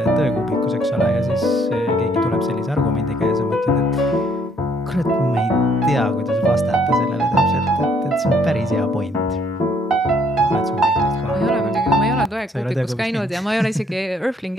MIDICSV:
0, 0, Header, 1, 2, 480
1, 0, Start_track
1, 0, Key_signature, 3, "minor"
1, 0, Tempo, 454545
1, 63, Time_signature, 4, 2, 24, 8
1, 12940, End_track
2, 0, Start_track
2, 0, Title_t, "Upright piano"
2, 0, Program_c, 0, 0
2, 59, Note_on_c, 0, 35, 67
2, 76, Note_on_c, 0, 74, 80
2, 374, Note_off_c, 0, 74, 0
2, 380, Note_on_c, 0, 66, 53
2, 475, Note_off_c, 0, 35, 0
2, 539, Note_off_c, 0, 66, 0
2, 541, Note_on_c, 0, 57, 50
2, 547, Note_on_c, 0, 59, 41
2, 547, Note_on_c, 0, 62, 55
2, 570, Note_on_c, 0, 69, 62
2, 849, Note_on_c, 0, 73, 73
2, 859, Note_off_c, 0, 69, 0
2, 870, Note_off_c, 0, 57, 0
2, 873, Note_off_c, 0, 59, 0
2, 873, Note_off_c, 0, 62, 0
2, 1010, Note_off_c, 0, 73, 0
2, 1026, Note_on_c, 0, 30, 56
2, 1059, Note_on_c, 0, 74, 86
2, 1341, Note_off_c, 0, 74, 0
2, 1368, Note_on_c, 0, 73, 76
2, 1434, Note_off_c, 0, 30, 0
2, 1497, Note_on_c, 0, 57, 50
2, 1502, Note_on_c, 0, 59, 45
2, 1507, Note_on_c, 0, 62, 59
2, 1508, Note_off_c, 0, 73, 0
2, 1516, Note_on_c, 0, 71, 65
2, 1808, Note_off_c, 0, 71, 0
2, 1818, Note_on_c, 0, 70, 78
2, 1824, Note_off_c, 0, 57, 0
2, 1827, Note_off_c, 0, 59, 0
2, 1829, Note_off_c, 0, 62, 0
2, 1972, Note_off_c, 0, 70, 0
2, 1978, Note_on_c, 0, 42, 65
2, 1990, Note_on_c, 0, 69, 77
2, 2278, Note_on_c, 0, 64, 81
2, 2284, Note_off_c, 0, 69, 0
2, 2378, Note_off_c, 0, 64, 0
2, 2387, Note_off_c, 0, 42, 0
2, 2446, Note_on_c, 0, 54, 54
2, 2449, Note_on_c, 0, 57, 50
2, 2452, Note_on_c, 0, 64, 50
2, 2775, Note_off_c, 0, 54, 0
2, 2776, Note_off_c, 0, 57, 0
2, 2777, Note_off_c, 0, 64, 0
2, 2920, Note_on_c, 0, 49, 63
2, 2922, Note_on_c, 0, 37, 64
2, 3335, Note_off_c, 0, 49, 0
2, 3336, Note_off_c, 0, 37, 0
2, 3386, Note_on_c, 0, 54, 51
2, 3387, Note_on_c, 0, 57, 44
2, 3395, Note_on_c, 0, 64, 58
2, 3405, Note_on_c, 0, 69, 56
2, 3707, Note_off_c, 0, 69, 0
2, 3718, Note_on_c, 0, 71, 84
2, 3723, Note_off_c, 0, 54, 0
2, 3724, Note_off_c, 0, 57, 0
2, 3728, Note_off_c, 0, 64, 0
2, 3882, Note_on_c, 0, 49, 73
2, 3885, Note_on_c, 0, 37, 62
2, 4162, Note_off_c, 0, 71, 0
2, 4201, Note_on_c, 0, 73, 81
2, 4297, Note_off_c, 0, 49, 0
2, 4298, Note_off_c, 0, 37, 0
2, 4351, Note_on_c, 0, 54, 46
2, 4354, Note_on_c, 0, 57, 45
2, 4359, Note_off_c, 0, 73, 0
2, 4359, Note_on_c, 0, 64, 50
2, 4689, Note_off_c, 0, 54, 0
2, 4690, Note_off_c, 0, 57, 0
2, 4693, Note_off_c, 0, 64, 0
2, 4835, Note_on_c, 0, 37, 55
2, 5261, Note_off_c, 0, 37, 0
2, 5327, Note_on_c, 0, 57, 42
2, 5330, Note_on_c, 0, 54, 48
2, 5340, Note_on_c, 0, 64, 53
2, 5378, Note_on_c, 0, 76, 68
2, 5664, Note_off_c, 0, 57, 0
2, 5664, Note_off_c, 0, 76, 0
2, 5665, Note_off_c, 0, 54, 0
2, 5669, Note_on_c, 0, 78, 74
2, 5670, Note_off_c, 0, 64, 0
2, 5808, Note_on_c, 0, 35, 64
2, 5810, Note_on_c, 0, 47, 65
2, 6109, Note_off_c, 0, 78, 0
2, 6144, Note_on_c, 0, 80, 86
2, 6232, Note_off_c, 0, 35, 0
2, 6233, Note_off_c, 0, 47, 0
2, 6242, Note_off_c, 0, 80, 0
2, 6295, Note_on_c, 0, 57, 48
2, 6296, Note_on_c, 0, 59, 42
2, 6303, Note_on_c, 0, 62, 47
2, 6635, Note_off_c, 0, 57, 0
2, 6635, Note_off_c, 0, 59, 0
2, 6637, Note_on_c, 0, 73, 81
2, 6639, Note_off_c, 0, 62, 0
2, 6785, Note_on_c, 0, 30, 58
2, 6792, Note_off_c, 0, 73, 0
2, 6814, Note_on_c, 0, 74, 86
2, 7110, Note_off_c, 0, 74, 0
2, 7115, Note_on_c, 0, 78, 90
2, 7207, Note_off_c, 0, 30, 0
2, 7265, Note_on_c, 0, 57, 49
2, 7269, Note_on_c, 0, 59, 42
2, 7273, Note_off_c, 0, 78, 0
2, 7273, Note_on_c, 0, 62, 56
2, 7310, Note_on_c, 0, 83, 80
2, 7600, Note_off_c, 0, 83, 0
2, 7602, Note_on_c, 0, 80, 87
2, 7603, Note_off_c, 0, 57, 0
2, 7604, Note_off_c, 0, 59, 0
2, 7606, Note_off_c, 0, 62, 0
2, 7742, Note_on_c, 0, 30, 67
2, 7756, Note_off_c, 0, 80, 0
2, 7784, Note_on_c, 0, 81, 97
2, 8074, Note_off_c, 0, 81, 0
2, 8099, Note_on_c, 0, 80, 87
2, 8162, Note_off_c, 0, 30, 0
2, 8219, Note_on_c, 0, 57, 46
2, 8224, Note_on_c, 0, 59, 45
2, 8231, Note_on_c, 0, 62, 54
2, 8244, Note_off_c, 0, 80, 0
2, 8271, Note_on_c, 0, 78, 68
2, 8556, Note_off_c, 0, 57, 0
2, 8556, Note_off_c, 0, 78, 0
2, 8558, Note_off_c, 0, 59, 0
2, 8562, Note_off_c, 0, 62, 0
2, 8564, Note_on_c, 0, 76, 83
2, 8708, Note_on_c, 0, 30, 63
2, 8715, Note_off_c, 0, 76, 0
2, 8779, Note_on_c, 0, 74, 87
2, 9121, Note_off_c, 0, 30, 0
2, 9188, Note_on_c, 0, 57, 50
2, 9190, Note_off_c, 0, 74, 0
2, 9195, Note_on_c, 0, 62, 52
2, 9196, Note_on_c, 0, 59, 49
2, 9514, Note_off_c, 0, 57, 0
2, 9518, Note_off_c, 0, 59, 0
2, 9518, Note_off_c, 0, 62, 0
2, 9659, Note_on_c, 0, 42, 72
2, 10072, Note_off_c, 0, 42, 0
2, 10136, Note_on_c, 0, 54, 46
2, 10136, Note_on_c, 0, 57, 47
2, 10140, Note_on_c, 0, 64, 54
2, 10462, Note_on_c, 0, 78, 88
2, 10466, Note_off_c, 0, 54, 0
2, 10466, Note_off_c, 0, 57, 0
2, 10468, Note_off_c, 0, 64, 0
2, 10610, Note_on_c, 0, 37, 58
2, 10616, Note_off_c, 0, 78, 0
2, 10654, Note_on_c, 0, 76, 84
2, 10939, Note_off_c, 0, 76, 0
2, 10953, Note_on_c, 0, 80, 102
2, 11027, Note_off_c, 0, 37, 0
2, 11091, Note_on_c, 0, 54, 52
2, 11096, Note_on_c, 0, 64, 54
2, 11097, Note_on_c, 0, 57, 44
2, 11102, Note_off_c, 0, 80, 0
2, 11138, Note_on_c, 0, 78, 64
2, 11381, Note_on_c, 0, 80, 74
2, 11402, Note_off_c, 0, 80, 0
2, 11422, Note_off_c, 0, 78, 0
2, 11424, Note_off_c, 0, 54, 0
2, 11427, Note_off_c, 0, 57, 0
2, 11427, Note_off_c, 0, 64, 0
2, 11430, Note_on_c, 0, 81, 107
2, 11569, Note_on_c, 0, 37, 66
2, 11580, Note_off_c, 0, 81, 0
2, 11610, Note_on_c, 0, 80, 85
2, 11897, Note_off_c, 0, 80, 0
2, 11912, Note_on_c, 0, 73, 67
2, 11987, Note_off_c, 0, 37, 0
2, 12045, Note_on_c, 0, 54, 50
2, 12052, Note_on_c, 0, 57, 44
2, 12053, Note_on_c, 0, 64, 51
2, 12061, Note_off_c, 0, 73, 0
2, 12125, Note_on_c, 0, 76, 74
2, 12383, Note_off_c, 0, 54, 0
2, 12386, Note_off_c, 0, 57, 0
2, 12386, Note_off_c, 0, 64, 0
2, 12397, Note_off_c, 0, 76, 0
2, 12409, Note_on_c, 0, 80, 85
2, 12524, Note_on_c, 0, 37, 59
2, 12525, Note_on_c, 0, 49, 57
2, 12553, Note_off_c, 0, 80, 0
2, 12586, Note_on_c, 0, 81, 97
2, 12872, Note_on_c, 0, 80, 82
2, 12874, Note_off_c, 0, 81, 0
2, 12940, Note_off_c, 0, 37, 0
2, 12940, Note_off_c, 0, 49, 0
2, 12940, Note_off_c, 0, 80, 0
2, 12940, End_track
0, 0, End_of_file